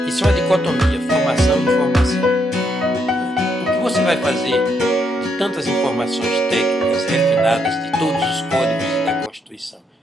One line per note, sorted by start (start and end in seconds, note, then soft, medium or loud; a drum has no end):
0.00 0.23 B3 soft
0.00 0.24 E4 medium
0.00 0.23 G#4 medium
0.00 0.23 B4 medium
0.24 0.67 E3 medium
0.24 0.67 B3 medium
0.24 0.66 C#4 medium
0.24 0.65 G#4 medium
0.24 0.77 B4 medium
0.24 kick loud
0.66 1.09 B3 soft
0.66 1.10 C#4 soft
0.66 1.09 G#4 medium
0.80 kick loud
0.80 clap medium
1.09 1.38 E3 medium
1.09 1.37 B3 medium
1.09 1.37 C#4 medium
1.09 1.39 G#4 medium
1.09 1.39 D#5 medium
1.38 1.52 F#2 medium
1.38 1.52 C#3 medium
1.38 1.52 F#3 medium
1.38 1.52 B3 medium
1.38 1.52 C#4 medium
1.38 1.51 F#4 medium
1.38 1.67 C#5 medium
1.38 kick loud
1.52 2.10 F#3 soft
1.52 2.10 B3 soft
1.52 2.08 C#4 soft
1.52 2.08 F#4 medium
1.67 2.20 B4 medium
1.95 kick loud
1.95 clap loud
2.08 2.51 F#3 soft
2.08 2.52 B3 soft
2.08 2.52 C#4 soft
2.08 2.51 F#4 soft
2.23 2.82 B4 medium
2.52 2.95 B2 medium
2.52 2.95 F#3 medium
2.52 2.95 B3 medium
2.52 2.94 D#4 medium
2.52 2.93 F#4 medium
2.81 3.10 D#5 medium
2.95 3.37 B3 soft
2.95 3.38 D#4 soft
2.95 3.38 F#4 soft
3.08 3.35 F#5 medium
3.37 3.94 F#3 medium
3.37 3.94 B3 medium
3.37 3.95 D#4 medium
3.37 3.97 F#4 medium
3.37 3.67 F#5 medium
3.66 3.93 D#5 medium
3.94 4.22 F#3 medium
3.94 4.23 B3 medium
3.94 4.23 D#4 soft
3.94 4.24 F#4 medium
3.94 4.24 D#5 medium
4.22 4.66 F#3 soft
4.22 4.66 B3 medium
4.22 4.66 D#4 medium
4.22 4.64 F#4 medium
4.22 4.29 C#5 medium
4.52 4.78 B4 medium
4.65 4.80 B3 soft
4.65 4.81 D#4 soft
4.65 4.80 F#4 soft
4.80 5.23 A#3 medium
4.80 5.23 C#4 medium
4.80 5.23 F#4 medium
4.80 5.90 A#4 medium
4.80 5.22 A#4 medium
5.23 5.65 C#4 soft
5.23 5.65 F#4 soft
5.23 5.66 A#4 soft
5.65 6.20 A#3 medium
5.65 6.22 C#4 medium
5.65 6.22 F#4 medium
5.65 6.22 A#4 medium
6.21 6.49 A#3 medium
6.21 6.50 C#4 medium
6.21 6.50 F#4 medium
6.21 6.51 A#4 medium
6.50 6.94 A#3 medium
6.50 6.94 C#4 medium
6.50 6.93 F#4 medium
6.50 6.92 A#4 medium
6.81 7.39 C#5 medium
6.93 7.07 C#4 soft
6.93 7.08 F#4 soft
6.93 7.08 A#4 soft
7.08 7.51 C#3 medium
7.08 7.51 E3 medium
7.08 7.51 C#4 medium
7.08 7.50 D#4 medium
7.08 7.49 G#4 medium
7.37 7.64 E5 medium
7.51 7.93 C#4 soft
7.51 7.94 D#4 soft
7.51 7.94 G#4 soft
7.65 7.95 F#5 medium
7.93 8.49 E3 medium
7.93 8.50 C#4 medium
7.93 8.51 D#4 medium
7.93 8.51 G#4 medium
7.93 8.13 G#5 medium
8.14 8.22 G#5 medium
8.22 8.49 F#5 medium
8.51 8.78 E3 medium
8.51 8.79 C#4 medium
8.51 8.80 D#4 medium
8.51 8.80 G#4 medium
8.51 9.10 E5 medium
8.79 9.22 E3 medium
8.79 9.23 C#4 medium
8.79 9.22 D#4 medium
8.79 9.21 G#4 medium
9.07 9.26 F#5 medium
9.22 9.26 G#4 soft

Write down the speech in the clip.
Isso é uma dicotomia, formação e informação. É? O que você vai fazer de tantas informações técnicas refinadas de todos os códigos e da Constituição